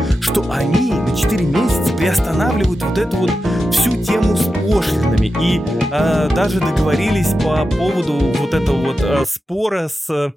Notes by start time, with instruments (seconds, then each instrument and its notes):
Already playing: fretless electric bass D#2, tine electric piano F3 A#3 D#4 G#4
0.10 fretless electric bass A#1, kick, ride
0.27 tine electric piano F3 A#3 D#4 G#4, clean electric guitar C#4, ride
0.43 hi-hat pedal
0.59 fretless electric bass A#2, snare, ride
0.74 clean electric guitar G#4, snare, ride, high conga, low conga
0.90 fretless electric bass A#1, tine electric piano F3 A#3 D#4 G#4, ride, high conga
1.07 snare, hi-hat pedal, low conga
1.23 fretless electric bass A#1, clean electric guitar G4, kick, ride
1.38 ride
1.54 tine electric piano F3 A#3 D#4 G#4, clean electric guitar F4, ride, high conga
1.69 fretless electric bass F2, tine electric piano A#5, kick, snare, hi-hat pedal
1.86 snare, ride
2.01 fretless electric bass G2, clean electric guitar D#4, tine electric piano G5, snare, ride
2.18 tine electric piano F3 A#3 D#4 G#4 F5, kick, ride
2.33 fretless electric bass D#2, tine electric piano D#5, hi-hat pedal, low conga
2.50 clean electric guitar C#4, snare, ride
2.64 fretless electric bass A#1, kick, ride
2.81 tine electric piano F3 A#3 D#4 A#4, clean electric guitar C#4, ride
2.96 hi-hat pedal
3.13 fretless electric bass A#2, snare, ride
3.28 clean electric guitar G#4, snare, ride, high conga, low conga
3.44 fretless electric bass A#1, tine electric piano F3 A#3 D#4 F4, ride, high conga
3.59 snare, hi-hat pedal, low conga
3.77 fretless electric bass A#1, clean electric guitar G4, snare, ride
3.91 ride
4.08 tine electric piano F3 A#3 D#4 G4, clean electric guitar F4, ride, high conga
4.23 fretless electric bass F2, kick, hi-hat pedal
4.39 snare, ride
4.55 fretless electric bass G2, clean electric guitar D#4, snare, ride
4.71 tine electric piano F3 A#3 D#4 G#4, kick, ride
4.86 fretless electric bass D#2, hi-hat pedal, low conga
5.03 clean electric guitar C#4, ride
5.17 fretless electric bass A#1, kick, ride
5.34 tine electric piano F3 A#3 D#4 G#4, clean electric guitar C#4, ride
5.49 hi-hat pedal, high conga, low conga
5.66 fretless electric bass A#2, snare, ride
5.81 clean electric guitar G#4, snare, ride, low conga
5.98 fretless electric bass A#1, tine electric piano F3 A#3 D#4 G#4, ride, high conga
6.13 hi-hat pedal, low conga
6.30 fretless electric bass A#1, clean electric guitar G4, kick, ride
6.44 ride
6.61 tine electric piano F3 A#3 D#4 G4, clean electric guitar F4, ride, high conga
6.75 fretless electric bass G1, tine electric piano C#5, kick, snare, hi-hat pedal
6.93 tine electric piano F5, snare, ride
7.06 fretless electric bass G#1, clean electric guitar D#4, tine electric piano G5, snare
7.24 tine electric piano F3 G3 A#3 D#4, high conga
7.39 fretless electric bass A#1, tine electric piano G#5, snare, hi-hat pedal, low conga
7.56 clean electric guitar C#4, floor tom
7.71 fretless electric bass A#1, soprano saxophone C5, kick, hi-hat pedal, ride
7.89 tine electric piano F3 A#3 D#4 G#4, clean electric guitar C4, snare
8.02 soprano saxophone A#4, muted fretless electric bass stroke, hi-hat pedal, ride
8.20 fretless electric bass A#2, kick, ride, high conga
8.34 clean electric guitar G#4, snare, hi-hat pedal, ride
8.53 fretless electric bass A#1, high conga
8.66 tine electric piano F3 A#3 D#4 G4, kick, hi-hat pedal, ride, low conga
8.85 clean electric guitar G4
8.98 fretless electric bass D#2, soprano saxophone G#4, kick, hi-hat pedal, ride
9.17 clean electric guitar F4